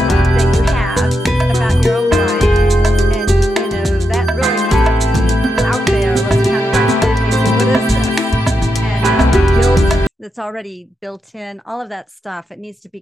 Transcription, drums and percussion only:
0.10 kick loud
0.10 closed hi-hat medium
0.10 shaker soft
0.25 closed hi-hat soft
0.39 shaker medium
0.53 kick loud
0.53 closed hi-hat soft
0.53 shaker soft
0.67 closed hi-hat medium
0.67 low woodblock medium
0.67 shaker soft
0.97 shaker medium
1.11 closed hi-hat soft
1.11 shaker soft
1.25 finger snap medium
1.25 kick loud
1.25 closed hi-hat medium
1.25 shaker soft
1.40 closed hi-hat soft
1.40 low woodblock medium
1.55 shaker medium
1.70 shaker soft
1.83 closed hi-hat medium
1.83 shaker soft
2.12 low woodblock medium
2.12 shaker medium
2.28 shaker soft
2.41 kick loud
2.41 closed hi-hat medium
2.41 shaker soft
2.56 closed hi-hat soft
2.70 shaker medium
2.85 closed hi-hat soft
2.85 low woodblock medium
2.85 shaker soft
2.99 closed hi-hat medium
2.99 shaker soft
3.13 closed hi-hat soft
3.28 shaker medium
3.42 closed hi-hat soft
3.42 shaker soft
3.56 finger snap medium
3.56 closed hi-hat medium
3.56 low woodblock medium
3.56 shaker soft
3.71 closed hi-hat soft
3.85 kick loud
3.85 shaker medium
4.00 shaker soft
4.14 closed hi-hat medium
4.14 shaker soft
4.28 low woodblock medium
4.43 shaker medium
4.57 closed hi-hat soft
4.57 shaker soft
4.71 kick loud
4.71 closed hi-hat medium
4.71 shaker soft
4.86 closed hi-hat soft
4.86 low woodblock medium
5.01 shaker medium
5.14 kick loud
5.14 closed hi-hat soft
5.14 low conga medium
5.14 shaker soft
5.29 closed hi-hat medium
5.29 shaker soft
5.44 high conga loud
5.58 low woodblock medium
5.58 shaker medium
5.73 closed hi-hat soft
5.73 shaker soft
5.87 finger snap medium
5.87 kick loud
5.87 closed hi-hat medium
5.87 shaker soft
6.02 closed hi-hat soft
6.15 high conga medium
6.15 shaker medium
6.31 low woodblock medium
6.31 shaker soft
6.44 closed hi-hat medium
6.44 shaker soft
6.74 shaker medium
6.88 high conga medium
6.88 shaker soft
7.02 kick loud
7.02 closed hi-hat medium
7.02 low woodblock medium
7.02 shaker soft
7.17 closed hi-hat soft
7.31 shaker medium
7.46 closed hi-hat soft
7.46 low conga medium
7.46 shaker soft
7.60 closed hi-hat medium
7.60 shaker soft
7.75 high conga medium
7.75 low woodblock medium
7.89 shaker medium
8.04 closed hi-hat soft
8.04 shaker soft
8.18 finger snap medium
8.18 closed hi-hat medium
8.18 shaker soft
8.33 closed hi-hat soft
8.46 kick loud
8.46 high conga medium
8.46 low woodblock medium
8.46 shaker medium
8.62 shaker soft
8.76 closed hi-hat medium
8.76 shaker soft
9.05 shaker medium
9.19 high conga medium
9.19 low woodblock medium
9.19 shaker soft
9.33 kick loud
9.33 closed hi-hat medium
9.33 shaker soft
9.48 closed hi-hat soft
9.63 shaker medium
9.77 kick loud
9.77 closed hi-hat soft
9.77 low conga medium
9.77 shaker soft
9.91 closed hi-hat medium
9.91 low woodblock medium
9.91 shaker soft

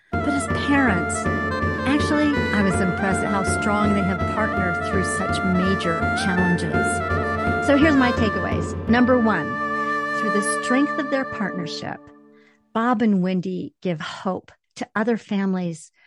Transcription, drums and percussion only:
0.13 frame drum medium
0.50 frame drum medium
0.87 frame drum medium
1.26 frame drum medium
1.62 frame drum medium
2.00 frame drum medium
2.18 frame drum soft
2.37 frame drum medium
2.73 frame drum medium
3.11 frame drum medium
3.29 frame drum soft
3.47 frame drum medium
3.84 frame drum medium
4.21 frame drum medium
4.57 frame drum medium
4.93 frame drum medium
5.29 frame drum medium
5.48 frame drum soft
5.66 frame drum medium
6.02 frame drum medium
6.38 frame drum medium
6.56 frame drum soft
6.74 frame drum medium
7.10 frame drum medium
7.47 frame drum medium
7.64 frame drum soft
7.82 frame drum medium
8.17 frame drum medium
8.52 frame drum medium
8.87 frame drum medium

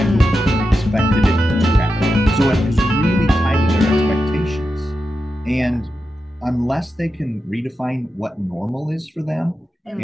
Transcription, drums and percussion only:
0.09 high conga medium
0.20 kick medium
0.20 snare medium
0.20 low conga medium
0.33 snare medium
0.46 snare medium
0.46 low conga medium
0.72 kick medium
0.72 snare medium
0.86 high conga medium
0.98 low conga medium
1.11 high conga medium
1.24 kick medium
1.24 snare medium
1.50 low conga medium
1.62 snare medium
1.75 kick medium
2.01 snare medium
2.15 high conga medium
2.26 kick medium
2.26 snare medium
2.26 low conga medium
2.40 snare medium
2.52 snare soft
2.52 low conga medium
2.78 kick medium
2.78 snare medium
2.78 high conga soft
2.91 high conga medium
3.04 high conga soft
3.17 high conga medium
3.29 kick medium
3.29 snare medium
3.55 low conga soft
3.68 snare soft
3.81 snare medium
3.81 ride bell soft
3.81 high conga medium

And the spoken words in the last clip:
and the way you expected it to happen. So it is really tied to their expectations. And unless they can redefine what normal is for them mm.